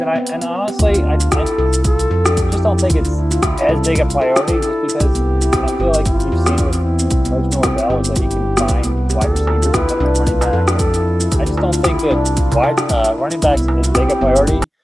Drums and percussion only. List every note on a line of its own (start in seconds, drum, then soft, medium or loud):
0.27 open hi-hat medium
0.41 open hi-hat soft
0.68 open hi-hat soft
0.79 kick loud
0.79 open hi-hat medium
0.79 shaker medium
0.94 open hi-hat soft
0.94 shaker soft
1.20 open hi-hat soft
1.20 shaker medium
1.32 kick loud
1.32 cross-stick medium
1.32 open hi-hat medium
1.32 shaker medium
1.46 open hi-hat soft
1.46 shaker soft
1.73 open hi-hat soft
1.73 shaker medium
1.84 kick loud
1.84 open hi-hat medium
1.84 shaker medium
1.99 open hi-hat soft
1.99 shaker soft
2.26 cross-stick medium
2.26 shaker medium
2.37 kick loud
2.37 open hi-hat medium
2.37 shaker medium
2.52 open hi-hat soft
2.52 shaker soft
2.79 shaker medium
2.90 kick loud
2.90 open hi-hat medium
2.90 shaker medium
3.05 open hi-hat soft
3.05 shaker soft
3.31 open hi-hat soft
3.31 shaker medium
3.43 kick loud
3.43 cross-stick medium
3.43 open hi-hat medium
3.43 shaker medium
3.58 open hi-hat soft
3.58 shaker soft
3.84 open hi-hat soft
3.84 shaker medium
3.95 kick loud
3.95 open hi-hat medium
3.95 shaker medium
4.10 open hi-hat soft
4.10 shaker soft
4.36 cross-stick medium
4.36 shaker medium
4.48 kick loud
4.48 open hi-hat medium
4.48 shaker medium
4.62 open hi-hat soft
4.62 shaker soft
4.89 shaker medium
5.00 kick loud
5.00 open hi-hat medium
5.00 shaker medium
5.15 open hi-hat soft
5.15 shaker soft
5.41 open hi-hat soft
5.41 shaker medium
5.53 kick loud
5.53 cross-stick medium
5.53 open hi-hat medium
5.53 shaker medium
5.68 open hi-hat soft
5.68 shaker soft
5.94 open hi-hat soft
5.94 shaker medium
6.06 kick loud
6.06 open hi-hat medium
6.06 shaker medium
6.20 open hi-hat soft
6.20 shaker soft
6.46 cross-stick medium
6.46 shaker medium
6.58 kick loud
6.58 open hi-hat medium
6.58 shaker medium
6.73 open hi-hat soft
6.73 shaker soft
6.99 shaker medium
7.11 kick loud
7.11 open hi-hat medium
7.11 shaker medium
7.25 open hi-hat soft
7.25 shaker soft
7.52 open hi-hat soft
7.52 shaker medium
7.63 kick loud
7.63 cross-stick medium
7.63 open hi-hat medium
7.63 shaker medium
7.78 open hi-hat soft
7.78 shaker soft
8.04 open hi-hat soft
8.04 shaker medium
8.16 kick loud
8.16 open hi-hat medium
8.16 shaker medium
8.31 open hi-hat soft
8.31 shaker soft
8.57 cross-stick medium
8.57 shaker medium
8.69 kick loud
8.69 open hi-hat medium
8.69 shaker medium
8.84 open hi-hat soft
8.84 shaker soft
9.10 shaker medium
9.21 kick loud
9.21 open hi-hat medium
9.21 darbuka ka medium
9.21 shaker medium
9.36 open hi-hat soft
9.36 shaker soft
9.47 darbuka tek medium
9.63 open hi-hat soft
9.63 shaker medium
9.74 kick loud
9.74 cross-stick medium
9.74 open hi-hat medium
9.74 shaker medium
9.89 open hi-hat soft
9.89 shaker soft
10.15 open hi-hat soft
10.15 shaker medium
10.27 kick loud
10.27 open hi-hat medium
10.27 shaker medium
10.41 open hi-hat soft
10.41 darbuka tek medium
10.41 shaker soft
10.68 cross-stick medium
10.68 shaker medium
10.79 kick loud
10.79 open hi-hat medium
10.79 shaker medium
10.94 open hi-hat soft
10.94 shaker soft
11.20 shaker medium
11.32 kick loud
11.32 open hi-hat medium
11.32 darbuka ka medium
11.32 shaker medium
11.46 open hi-hat soft
11.46 shaker soft
11.57 darbuka tek medium
11.73 open hi-hat soft
11.73 shaker medium
11.84 kick loud
11.84 cross-stick medium
11.84 open hi-hat medium
11.84 shaker medium
11.99 open hi-hat soft
11.99 shaker soft
12.11 darbuka ka soft
12.25 open hi-hat soft
12.25 shaker medium
12.37 kick loud
12.37 open hi-hat medium
12.37 shaker medium
12.52 open hi-hat soft
12.52 darbuka ka medium
12.52 darbuka dum medium
12.52 shaker soft
12.63 darbuka tek medium
12.78 cross-stick medium
12.78 shaker medium
12.89 kick loud
12.89 open hi-hat medium
12.89 shaker medium
13.04 open hi-hat soft
13.04 shaker soft
13.31 shaker medium
13.42 kick loud
13.42 open hi-hat medium
13.42 darbuka ka medium
13.42 shaker medium
13.57 open hi-hat soft
13.57 shaker soft
13.68 darbuka tek medium
13.84 open hi-hat soft
13.84 shaker medium
13.95 kick loud
13.95 cross-stick medium
13.95 open hi-hat medium
13.95 shaker medium
14.10 open hi-hat soft
14.10 shaker soft
14.36 open hi-hat soft
14.36 shaker medium
14.47 kick loud
14.47 open hi-hat medium
14.47 shaker soft